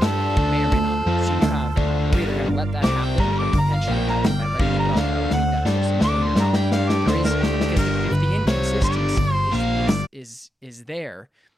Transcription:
Already playing: F4 A4 C5
0.01 G2 G3 D4 G4 A4, snare, open hi-hat
0.36 D2 D3 A3 D4, kick
0.72 D2 D3 A3, kick, open hi-hat
1.06 F2 F3 C4 F4
1.26 snare
1.41 D2 D3 A3, snare, open hi-hat
1.77 D2 D3 A3 D4, kick
2.12 G1 G2 D3 G3 F4 A#4 D5, kick, open hi-hat
2.48 G1 G2 D3
2.82 C2 C3 G3 C4 D6, snare, open hi-hat
3.03 G5
3.18 G1 G2 D3 G3 A#5, kick
3.39 D6
3.53 G1 G2 D3, kick, open hi-hat
3.58 A#5
3.75 F5
3.88 A#1 A#2 F3 A#3
3.93 G5
4.07 A#5, snare
4.24 G1 G2 D3 G5, snare, open hi-hat
4.44 D5
4.59 G1 G2 D3 G3 F5, kick
4.79 A#5
4.94 D2 D3 A3 D4 A4 C5, snare
4.99 F5
5.31 D2 D3 A3 F#5, snare
5.65 G2 G3 D4 G4, snare
6.00 D2 D3 A3 D4, snare
6.05 D6
6.23 C6
6.35 G2 G3 D4 G4 D5, snare
6.40 A#5
6.53 G5, snare
6.72 F5, snare
6.89 D5, snare
7.06 D2 D3 A3 D4 F4 A4 C5, snare
7.25 A#4, snare
7.43 G4, snare
7.61 snare
7.76 G1 G2 D3 G3 F4 G4 A#4 A#5, kick, crash
8.10 G1 G2 D3 B4
8.45 C2 C3 G3 C4 C#5, snare, open hi-hat
8.81 G1 G2 D3 G3 D5, kick
9.16 G1 G2 D3, kick, open hi-hat
9.33 C5
9.52 A#1 A#2 F3 A#3 F5
9.87 G1 G2 D3 D5, snare, open hi-hat

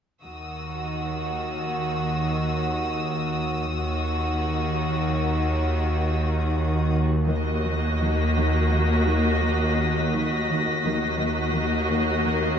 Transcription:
0.23 D#2 D#3 F#4 D#6 E6
3.76 D#2 D#3 F#4
7.28 D#2 D#3 A#3 F#4 D#5 A#6
7.64 D#3
8.00 D#3 B6
8.34 D#3
8.70 D#3
9.05 D#3
9.40 D#3
9.76 D#4
10.11 D#3
10.47 D#3
10.81 D#2 D#3 A#3 F#4 D#5
11.17 D#3
11.53 D#3
11.87 D#3
12.23 D#3
12.48 C7

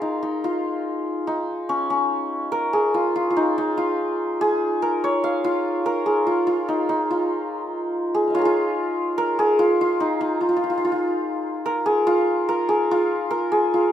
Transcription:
Already playing: F4 G#4 A#4
0.02 D#4
0.23 D#4
0.44 F4
1.27 D#4
1.69 C#4
1.90 C#4
2.52 A#4
2.73 G#4
2.94 F4
3.16 F4
3.30 F4
3.37 D#4
3.58 D#4
3.77 F4
4.41 G#4
4.82 A#4
5.04 C#5
5.24 F5
5.44 F4
5.86 A#4
6.06 G#4
6.27 F4
6.47 F4
6.69 D#4
6.89 D#4
7.11 F4
8.14 G#4
8.27 D#5 F5
8.34 F4 C#5
8.38 G#4 A#4
8.45 F4
9.18 A#4
9.39 G#4
9.59 F4
9.81 F4
10.00 D#4
10.21 D#4
10.41 F4
10.49 F4
10.57 F4
10.64 F4
10.70 F4
10.78 F4
10.85 F4
10.92 F4
11.66 A#4
11.86 G#4
12.07 F4
12.49 A#4
12.69 G#4
12.91 F4
13.31 A#4
13.52 G#4
13.74 F4

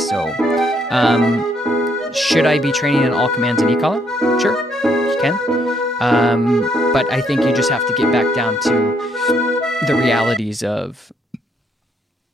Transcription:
0.08 G5
0.25 E5
0.39 B3 E4 G#4 D5
0.52 F#5
0.57 G5
0.73 E5
0.88 D5
1.00 B3 E4 G#4 F#5 G5
1.21 E5
1.36 G#4
1.54 B4
1.65 B3 E4 G#4
2.00 D#5
2.15 C#5
2.30 B3 E4 G#4
2.63 B4
2.93 B3 E4 G#4
3.11 B4
3.57 B3 E4 G#4
3.91 G#4
4.06 B4
4.21 B3 E4 F#4
4.54 D#5
4.70 C#5
4.84 B3 E4 G#4
5.18 B4
5.48 B3 E4 B4
5.65 B4
6.11 B3 E4 G#4
6.45 G#4
6.60 B4
6.74 B3 E4 G#4
7.09 D#5
7.25 C#5
7.38 B3 E4 G#4
7.57 B4
8.02 B3 E4 G#4
8.20 B4
8.65 B3 E4 G#4
8.98 G#4
9.14 B4
9.28 B3 E4 B4
9.62 E5
9.92 B3 E4 G#4

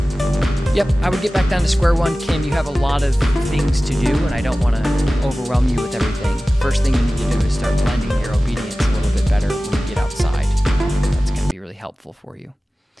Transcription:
Already playing: G1 G3 G4 D5
0.10 closed hi-hat, shaker
0.20 G1 D5, open hi-hat
0.33 closed hi-hat, shaker
0.43 kick, snare, shaker
0.57 closed hi-hat, shaker
0.66 F1 C5, kick, open hi-hat
0.80 cross-stick, closed hi-hat, shaker
0.89 kick, shaker
1.03 closed hi-hat, shaker
1.13 cross-stick, snare, open hi-hat
1.27 closed hi-hat, shaker
1.36 G1, kick, snare, shaker
1.50 closed hi-hat, shaker
1.59 A#1, open hi-hat
1.73 closed hi-hat, shaker
1.82 G1 A#4, kick, shaker
1.96 closed hi-hat, shaker
2.06 G4, open hi-hat
2.20 open hi-hat, shaker
2.29 A1, kick, snare, shaker
2.43 closed hi-hat, shaker
2.52 A#4, kick, open hi-hat
2.66 closed hi-hat, shaker
2.75 F4, kick, shaker
2.89 G1, cross-stick, closed hi-hat, shaker
2.99 open hi-hat
3.13 closed hi-hat, shaker
3.22 G1, kick, snare, shaker
3.36 F4, closed hi-hat, shaker
3.45 G1, open hi-hat
3.59 cross-stick, closed hi-hat, shaker
3.68 kick, shaker
3.82 closed hi-hat, shaker
3.92 G1, open hi-hat
4.06 D4, closed hi-hat, shaker
4.15 kick, snare, shaker
4.29 closed hi-hat, shaker
4.38 A#1, kick, open hi-hat
4.52 cross-stick, closed hi-hat, shaker
4.61 G1, kick, shaker
4.75 closed hi-hat, shaker
4.85 G1 D4, cross-stick, snare, open hi-hat
4.99 closed hi-hat, shaker
5.08 kick, snare, shaker
5.22 closed hi-hat, shaker
5.31 open hi-hat
5.45 closed hi-hat, shaker
5.54 G1 D5, kick, ride, shaker
5.68 closed hi-hat, shaker
5.78 G4, open hi-hat
5.92 open hi-hat, shaker
6.01 A1, kick, snare, ride, shaker
6.15 closed hi-hat, shaker
6.24 A#4, kick, open hi-hat
6.38 closed hi-hat, shaker
6.47 kick, ride, shaker
6.61 G1 C5, cross-stick, closed hi-hat, shaker
6.71 open hi-hat
6.85 closed hi-hat, shaker
6.94 G1, kick, snare, ride, shaker
7.08 closed hi-hat, shaker
7.17 G1, open hi-hat
7.31 cross-stick, closed hi-hat, shaker
7.41 kick, ride, shaker
7.55 closed hi-hat, shaker
7.64 G1 D5, open hi-hat
7.78 closed hi-hat, shaker
7.87 kick, snare, ride, shaker
8.01 closed hi-hat, shaker
8.10 F1 C5, kick, open hi-hat
8.24 cross-stick, closed hi-hat, shaker
8.34 kick, ride, shaker
8.48 closed hi-hat, shaker
8.57 cross-stick, snare, open hi-hat
8.71 closed hi-hat, shaker
8.80 G1, kick, snare, ride, shaker
8.94 closed hi-hat, shaker
9.03 A#1, open hi-hat
9.17 closed hi-hat, shaker
9.27 G1 A5, kick, ride, shaker
9.41 closed hi-hat, shaker
9.50 G4, open hi-hat
9.64 open hi-hat, shaker
9.73 A1, kick, snare, ride, shaker
9.87 closed hi-hat, shaker
9.96 A#4, kick, open hi-hat
10.10 closed hi-hat, shaker
10.20 F4, kick, ride, shaker
10.34 G1, cross-stick, closed hi-hat, shaker
10.43 open hi-hat
10.57 closed hi-hat, shaker
10.66 G1, kick, snare, ride, shaker
10.80 F4, closed hi-hat, shaker
10.89 G1, open hi-hat
11.03 cross-stick, closed hi-hat, shaker
11.13 kick, ride, shaker
11.27 closed hi-hat, shaker
11.36 G1, open hi-hat

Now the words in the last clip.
yep, I would get back down to square one. Kim, you have a lot of things to do, and I don't want to overwhelm you with everything. First thing you need to do is start blending your obedience a little bit better when you get outside. Um, that's going to be really helpful for you.